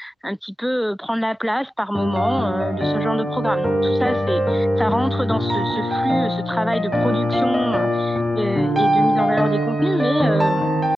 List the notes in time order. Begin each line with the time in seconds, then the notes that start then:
1.95 G2 D4 G4
2.16 F5
2.38 G2
2.60 D#5
2.81 D3 D4 F#4 D5
3.22 D3
3.44 C5
3.64 G2 D4 G4 A#4
4.05 G2 D5
4.27 C5
4.47 G2 A#4
4.89 G2
5.29 A#2 D4 F4
5.50 A#5
5.70 A#2
5.91 G5
6.10 F3 D#4 F4 F5
6.51 F3
6.73 D#5
6.92 A#2 D4 F4 D5
7.33 A#2 F5
7.54 D#5
7.73 A#2 D5
8.16 A#2
8.56 D3 D4 F4
8.76 G5
8.97 D3
9.19 F5
9.37 D3 D#5
9.79 D3
10.00 D5
10.20 D#3 C4 D#4
10.40 A5
10.61 D#3
10.82 G5